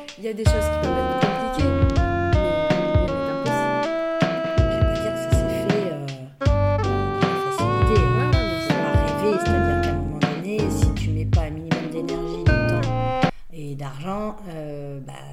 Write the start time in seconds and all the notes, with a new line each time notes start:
0.09 closed hi-hat
0.46 D#2 D#4, kick, closed hi-hat
0.82 D#3 F#3 A#3 C4 C#4 F4, closed hi-hat
1.21 snare, closed hi-hat
1.57 F2 C#3 D#3 A#3 C#4 F4, closed hi-hat
1.82 kick
1.96 F#2 F4, kick, closed hi-hat
2.33 D#4, kick, closed hi-hat
2.70 D#3 F#3 A#3 C#4 F4, snare, closed hi-hat
2.94 kick
3.08 C#4, closed hi-hat
3.44 C3 G3 A3 B3 D4 E4, closed hi-hat
3.83 E4, closed hi-hat
4.21 snare, closed hi-hat
4.44 snare
4.57 C3 F#3 A3 B3 E4, kick, closed hi-hat
4.81 kick
4.95 closed hi-hat
5.31 C3 F#3 A3 B3 E4, kick, closed hi-hat
5.70 snare, closed hi-hat
6.08 closed hi-hat
6.41 C#4
6.45 G1 D4, kick, closed hi-hat
6.78 A4
6.83 D3 G3 A3 B3 F#4 G4, closed hi-hat
7.21 snare, closed hi-hat
7.58 A1 D3 G3 A3 B3 D4 F#4, closed hi-hat
7.82 kick
7.96 B1, kick, closed hi-hat
8.33 E4, kick, closed hi-hat
8.70 D3 G3 A3 B3 D4, snare, closed hi-hat
8.78 E4
8.94 kick
9.08 closed hi-hat
9.32 F4
9.45 F1 D#3 G#3 A3 C#4 F4, closed hi-hat
9.83 closed hi-hat
10.22 snare, closed hi-hat
10.58 F#1 D#3 G#3 A3 C#4 D#4, closed hi-hat
10.82 kick
10.97 G#1, closed hi-hat
11.33 kick, closed hi-hat
11.71 B3 D#4, snare, closed hi-hat
11.96 C#4 F4
12.09 F4 G#4, closed hi-hat
12.33 F4 A4
12.46 A#1 C#3 G#3 A#3 C4 D#4 F4, kick, closed hi-hat
12.80 C#4, closed hi-hat
12.86 C4
13.22 snare, closed hi-hat